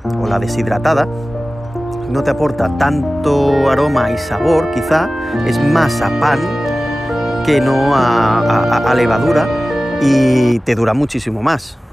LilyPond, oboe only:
\new Staff \with { instrumentName = "Oboe" } { \time 12/8 \key bes \major \tempo 4. = 46 r1 bes'8 a'4 c''8 | d''8 ees''4 d''8 f''8 g''8 f''8 f''4 ees''8 d''8 r8 | }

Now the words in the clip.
o la deshidratada, no te aporta tanto aroma y sabor, quizá, es más a pan que no a, a, levadura y te dura muchísimo más.